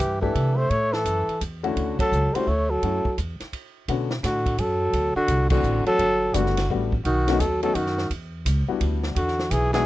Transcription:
Already playing: tenor saxophone E3, trumpet G4
0.00 upright bass G2, kick, hi-hat pedal, ride
0.21 tenor saxophone E3, grand piano A3 D4 E4 G4, trumpet A4, kick
0.35 upright bass C3, kick, ride
0.57 tenor saxophone A3, trumpet C5
0.70 upright bass A2, tenor saxophone A3, trumpet C#5, kick, ride
0.93 tenor saxophone E3, trumpet A4, snare
1.05 upright bass F#2, kick, hi-hat pedal, ride
1.28 muted upright bass stroke, ride
1.41 upright bass E2, kick, hi-hat pedal, ride
1.63 tenor saxophone D3, grand piano A3 C#4 E4 F#4, trumpet F#4, ride
1.76 upright bass D2, kick, ride
1.99 tenor saxophone F#3, trumpet A4, muted upright bass stroke, kick, ride
2.12 upright bass C#2, hi-hat pedal
2.33 tenor saxophone G3, grand piano A3 C#4 E4 F#4, trumpet C5, ride
2.47 upright bass D2, tenor saxophone A3, trumpet C#5, kick
2.70 tenor saxophone F#3, trumpet A4
2.82 upright bass F#2, grand piano A3 C#4 E4 F#4, kick, ride
3.05 muted upright bass stroke, kick
3.18 upright bass E2, kick, hi-hat pedal, ride
3.40 muted upright bass stroke, snare, ride
3.53 kick, ride
3.88 upright bass B2, grand piano D3 A3 B3 C#4 F#4, kick, ride
4.11 snare
4.23 upright bass A2, tenor saxophone D3, trumpet F#4, kick, snare, hi-hat pedal, ride
4.46 kick, ride
4.58 upright bass F#2, tenor saxophone F#3, trumpet A4, kick, ride
4.93 upright bass D2, kick, ride
5.16 tenor saxophone D3, trumpet F#4, muted upright bass stroke
5.28 upright bass C2, kick, hi-hat pedal, ride
5.50 tenor saxophone D3, grand piano E3 A3 C4 D4 F#4, trumpet F#4, kick, crash
5.63 upright bass A1, hi-hat pedal
5.86 tenor saxophone F#3, trumpet A4, muted upright bass stroke, ride
5.99 upright bass G1, kick, ride
6.34 upright bass F#1, tenor saxophone D3, grand piano G3 A3 B3 D4 F#4, trumpet F#4, kick, hi-hat pedal, ride
6.46 snare
6.57 snare, ride
6.70 upright bass A1, grand piano G3 A3 B3 D4 F#4, kick
6.92 kick
7.05 upright bass B1, tenor saxophone D#3, trumpet F#4, kick, ride
7.28 grand piano A3 B3 C#4 D#4 F#4, snare, ride
7.40 upright bass D#2, tenor saxophone F#3, trumpet A4, kick, hi-hat pedal, ride
7.63 tenor saxophone F#3, grand piano A3 B3 C#4 D#4 F#4, trumpet A4, ride
7.75 upright bass F#2, tenor saxophone D#3, trumpet F#4, kick, ride
7.87 snare
7.98 snare
8.10 upright bass E2, kick, ride
8.45 upright bass C#2, kick, hi-hat pedal, ride
8.68 grand piano G3 B3 D4 E4 F#4
8.81 upright bass D2, kick, ride
9.03 snare
9.16 upright bass E2, tenor saxophone D3, trumpet F#4, kick, ride
9.28 snare
9.39 snare
9.51 upright bass B1, tenor saxophone E3, trumpet G#4, kick, hi-hat pedal, ride
9.73 tenor saxophone E3, grand piano G#3 B3 D4 E4 F#4, trumpet G#4, snare, ride

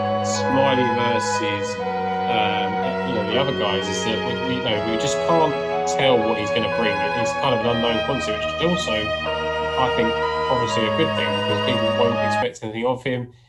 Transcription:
Already playing: cello G#2, violin B4 F#5, viola C#5
0.34 viola B4, violin G#5
1.35 violin D#5
1.84 cello F#2, viola A#4, violin F#5
2.83 violin E5
3.31 viola F#4, violin A#4 D#5
3.81 viola G#4
4.30 viola A#4
4.74 cello E2, viola G#4, violin C#5 E5
5.72 violin F#5
6.21 viola C#5, violin G#5
6.71 viola B4
7.19 viola C#5
7.66 cello D#2, viola D#5, violin D#5 G5
8.19 violin D#5
9.26 viola A#4, violin A#5
10.23 violin B5
10.69 cello G#2, viola C#5, violin A#5
11.17 viola B4
11.63 viola C#5
12.11 viola D#5, violin G#5

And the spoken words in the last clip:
Smylie versus um, you know the other guys is that we, we you know we just can't tell what he's going to bring. It's kind of an unknown quantity, which is also, I think, probably a good thing because people won't expect anything of him.